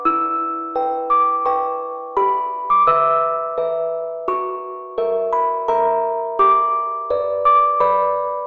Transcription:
\new Staff \with { instrumentName = "Music box" } { \time 3/4 \key e \dorian \tempo 4 = 85 << { e'''4. d'''8 cis'''4 | b''8. d'''16 e'''8 r4. | cis'''4. b''8 ais''4 | d'''4. d'''8 b''4 | } \\ { e'4 <b' g''>4 <b' g''>4 | g'4 <b' e''>4 <b' e''>4 | fis'4 <ais' e''>4 <ais' e''>4 | g'4 <b' d''>4 <b' d''>4 | } >> }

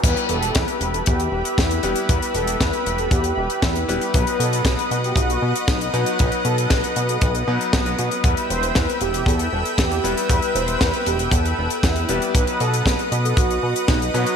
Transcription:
<<
  \new Staff \with { instrumentName = "Analog synth pad" } { \time 4/4 \key e \minor \tempo 4 = 117 << { <b' e'' b''>1~ | <b' e'' b''>1 | <dis'' fis'' dis'''>1~ | <dis'' fis'' dis'''>1 |
<e'' g'' e'''>1~ | <e'' g'' e'''>1 | <dis'' fis'' dis'''>1 | } \\ { g'1~ | g'1 | r1 | r1 |
b'1~ | b'1~ | b'1 | } >> }
  \new Staff \with { instrumentName = "Analog polysynth" } { \time 4/4 \key e \minor b'8 a'8 b'8. a'16 g'8 g'8 e'8 g'8 | b'8 a'8 b'8. a'16 g'8 g'8 e'8 g'8 | b'8 a'8 b'8. g'16 fis'8 fis'8 dis'8 fis'8 | b'8 a'8 b'8. a'16 b'8 b'4 r8 |
b'8 c''8 b'8 g'8 a'4 g'8. r16 | b'8 c''8 b'8 g'8 a'4 e'8 g'8 | b'8 a'8 b'8. a'16 fis'8 fis'8 dis'8 fis'8 | }
  \new Staff \with { instrumentName = "Electric grand piano" } { \time 4/4 \key e \minor <g b e' b'>2.~ <g b e' b'>8 <g b e' b'>8 | <g b e' b'>2.~ <g b e' b'>8 <g b e' b'>8 | <fis b dis' b'>2.~ <fis b dis' b'>8 <fis b dis' b'>8 | <fis b dis' b'>2~ <fis b dis' b'>8 <fis b dis' b'>8. <fis b dis' b'>8. |
<g b e' b'>2.~ <g b e' b'>8 <g b e' b'>8 | <g b e' b'>2.~ <g b e' b'>8 <g b e' b'>8 | <fis b dis' b'>2.~ <fis b dis' b'>8 <fis b dis' b'>8 | }
  \new Staff \with { instrumentName = "Analog synth bass" } { \clef bass \time 4/4 \key e \minor e,8 e,,8 e,8 e,,8 e,8 e,,8 e,8 e,,8 | e,8 e,,8 e,8 e,,8 e,8 e,,8 e,8 e,,8 | b,,8 b,8 b,,8 b,8 b,,8 b,8 b,,8 b,8 | b,,8 b,8 b,,8 b,8 b,,8 b,8 b,,8 b,8 |
e,8 e,,8 e,8 e,,8 e,8 e,,8 e,8 e,,8 | e,8 e,,8 e,8 e,,8 e,8 e,,8 e,8 e,,8 | b,,8 b,8 b,,8 b,8 b,,8 b,8 b,,8 b,8 | }
  \new DrumStaff \with { instrumentName = "Drums" } \drummode { \time 4/4 <cymc hh bd>16 hh16 hh16 hh16 <hh bd sn>16 hh16 hh16 hh16 <hh bd>16 hh8 hh16 <hh bd sn>16 hh16 hh16 hh16 | <hh bd>16 hh16 hh16 hh16 <hh bd sn>16 hh16 hh16 hh16 <hh bd>16 hh8 hh16 <hh bd sn>16 hh16 hh16 hh16 | <hh bd>16 hh16 hh16 hh16 <hh bd sn>16 hh16 hh16 hh16 <hh bd>16 hh8 hh16 <hh bd sn>16 hh16 hh16 hh16 | <hh bd>16 hh16 hh16 hh16 <hh bd sn>16 hh16 hh16 hh16 <hh bd>16 hh8 hh16 <hh bd sn>16 hh16 hh16 hh16 |
<hh bd>16 hh16 hh16 hh16 <hh bd sn>16 hh16 hh16 hh16 <hh bd>16 hh8 hh16 <hh bd sn>16 hh16 hh16 hh16 | <hh bd>16 hh16 hh16 hh16 <hh bd sn>16 hh16 hh16 hh16 <hh bd>16 hh8 hh16 <hh bd sn>16 hh16 hh16 hh16 | <hh bd>16 hh16 hh16 hh16 <hh bd sn>16 hh16 hh16 hh16 <hh bd>16 hh8 hh16 <hh bd sn>16 hh16 hh16 hh16 | }
>>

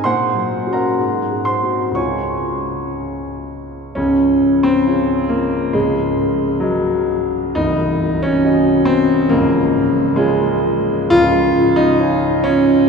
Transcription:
\new Staff \with { instrumentName = "Grand piano" } { \time 2/4 \key des \major \tempo 4 = 66 << { <c'' ges'' c'''>8. <bes' ges'' bes''>8. <c'' c'''>8 | <des'' aes'' des'''>4. r8 | des'8. c'8. bes8 | aes4 ges4 |
ees'8. des'8. c'8 | bes4 aes4 | f'8. ees'8. des'8 | } \\ { \tuplet 3/2 { bes,8 ges8 <des' ges'>8 aes,8 aes8 <c' ges'>8 } | <des, aes des' f'>2 | <des,, des,>4 <f' aes' des''>4 | <des,, des,>4 <ges' bes' ees''>4 |
<c,, c,>4 <ges' ees'' aes''>4 | <des,, des,>4 <f' des'' aes''>4 | <des,, des,>4 <f' des'' aes''>4 | } >> }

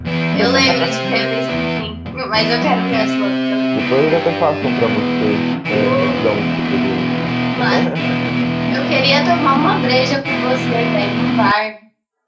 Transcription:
\new Staff \with { instrumentName = "Distorted electric guitar" } { \clef bass \time 4/4 \key e \minor \tempo 4 = 104 <e, e>8 <fis, fis>8 <c c'>4. <e, e>8 e,8 e,8 | <e, e>8 <fis, fis>8 <c c'>4. <e, e>8 <g, g>4 | <e, b, e>16 <b, e>16 <e, b, e>8 <e, b, e>8. <b, e>8 <b, e>16 <e, b, e>8 <e, b, e>16 <b, e>16 <e, b, e>16 <b, e>16 | <e, b, e>16 <b, e>16 <e, b, e>8 <e, b, e>8. <b, e>8 <b, e>16 <e, b, e>8 <e, b, e>16 <b, e>16 <e, b, e>16 <b, e>16 |
<e, b, e>16 <b, e>16 <e, b, e>8 <e, b, e>8. <b, e>8 <b, e>16 <e, b, e>8 <e, b, e>16 <b, e>16 <e, b, e>16 <b, e>16 | }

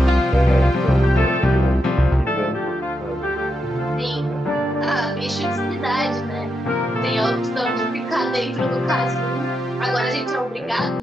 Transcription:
<<
  \new Staff \with { instrumentName = "Supersaw synth" } { \time 4/4 \key d \minor \tempo 4 = 109 << { <f' c'' g''>1 | <d, f' a'>1 | <g, bes g'>1 | <bes, c' f'>2.~ <bes, c' f'>8 <c f' g'>8~ |
<c f' g'>1 | } \\ { g'1 | d1~ | d1 | r1 |
r1 | } >> }
  \new Staff \with { instrumentName = "Horn section" } { \time 4/4 \key d \minor <f f'>8 <f f'>8 <f f'>16 r8 <g g'>16 <a a'>8 <g g'>16 r4 r16 | <a a'>8 <g g'>8 <f f'>16 r8 <g g'>16 <g g'>16 r8 <f f'>8 r8. | <d' d''>8 <d' d''>8 <d' d''>16 r8 <f f'>16 <g g'>16 r8 <d' d''>8 r8. | <bes bes'>8 <a a'>8 <g g'>16 r8 <a a'>16 <a a'>16 r8 <g g'>8 r8. |
<f f'>8 <f f'>8 <f f'>16 r8 <g g'>16 <a a'>8 <g g'>16 r4 r16 | }
  \new Staff \with { instrumentName = "Grand piano" } { \clef bass \time 4/4 \key d \minor <c f g c' f'>8 r16 <c f g c' d'>16 r16 <c f g c' f'>8 r16 <c f g c' f'>16 r16 <c f g c' f'>8 r16 <c f g c' f'>8 r16 | <d f a d'>1 | <d g bes d'>1 | <c f bes c'>2.~ <c f bes c'>8 <c f g c'>8~ |
<c f g c'>2.~ <c f g c'>8 <c f g c'>8 | }
  \new Staff \with { instrumentName = "Analog synth bass" } { \clef bass \time 4/4 \key d \minor c,8 c,4 c,4 c,4 c,16 c,16 | r1 | r1 | r1 |
r1 | }
>>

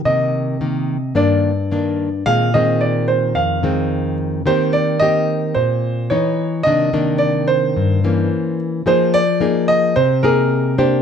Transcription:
<<
  \new Staff \with { instrumentName = "Grand piano" } { \time 4/4 \key c \minor \tempo 4 = 109 ees''2 d''2 | f''8 ees''8 d''8 c''8 f''4. r8 | c''8 d''8 ees''4 c''4 des''4 | ees''4 d''8 c''2 r8 |
c''8 d''4 ees''8 c''8 bes'4 c''8 | }
  \new Staff \with { instrumentName = "Nylon-string guitar" } { \time 4/4 \key c \minor << { <ees bes>4 <ees bes>8 r8 <ees bes d'>8 r8 <ees bes d'>8 r8 | <ees aes c'>8 <ees aes c'>2 <ees aes c'>4. | <bes c' g'>4 <bes c' g'>2 <fes ces' ees'>4 | <ees bes d'>8 <ees bes d'>2 <fes bes des'>4. |
<bes ees' aes'>8 r8 <bes ees' aes'>4 r8 <bes ees' aes'>4 <bes d' g'>8 | } \\ { c2 g,2 | bes,2 f,2 | ees2 bes,4 r4 | c2 g,4 r4 |
f2 c2 | } >> }
>>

